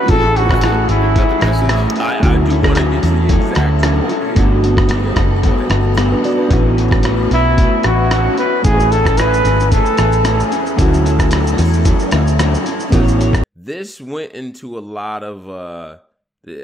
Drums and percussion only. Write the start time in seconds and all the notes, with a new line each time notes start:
0.08 kick, closed hi-hat
0.36 closed hi-hat
0.49 kick, cross-stick
0.61 cross-stick, closed hi-hat
0.89 closed hi-hat
1.16 kick, closed hi-hat
1.41 cross-stick, closed hi-hat
1.69 cross-stick, closed hi-hat
1.96 closed hi-hat
2.23 kick, closed hi-hat
2.50 closed hi-hat
2.63 kick, cross-stick
2.75 cross-stick, closed hi-hat
3.03 closed hi-hat
3.29 kick, closed hi-hat
3.55 cross-stick, closed hi-hat
3.83 cross-stick, closed hi-hat
4.09 closed hi-hat
4.36 kick, closed hi-hat
4.64 closed hi-hat
4.77 kick, cross-stick
4.89 cross-stick, closed hi-hat
5.16 kick, cross-stick, closed hi-hat
5.43 kick, closed hi-hat
5.70 cross-stick, closed hi-hat
5.97 cross-stick, closed hi-hat
6.24 closed hi-hat
6.51 kick, closed hi-hat
6.78 closed hi-hat
6.91 kick, cross-stick
7.03 cross-stick, closed hi-hat
7.31 closed hi-hat
7.58 kick, closed hi-hat
7.83 cross-stick, closed hi-hat
8.11 cross-stick, closed hi-hat
8.38 closed hi-hat
8.64 kick, closed hi-hat, shaker
8.80 shaker
8.92 closed hi-hat, shaker
9.05 kick, cross-stick, shaker
9.17 cross-stick, closed hi-hat, shaker
9.34 shaker
9.45 closed hi-hat, shaker
9.60 shaker
9.72 kick, closed hi-hat, shaker
9.86 shaker
9.97 cross-stick, closed hi-hat, shaker
10.12 shaker
10.25 cross-stick, closed hi-hat, shaker
10.40 shaker
10.52 closed hi-hat, shaker
10.66 shaker
10.79 kick, closed hi-hat, shaker
10.94 shaker
11.06 closed hi-hat, shaker
11.19 kick, cross-stick, shaker
11.31 cross-stick, closed hi-hat, shaker
11.47 shaker
11.58 closed hi-hat, shaker
11.73 shaker
11.85 kick, closed hi-hat, shaker
11.99 shaker
12.11 cross-stick, closed hi-hat, shaker
12.27 shaker
12.39 cross-stick, closed hi-hat, shaker
12.54 shaker
12.66 closed hi-hat, shaker
12.80 shaker
12.92 kick, closed hi-hat, shaker
13.08 shaker
13.21 closed hi-hat, shaker
13.33 kick, cross-stick, shaker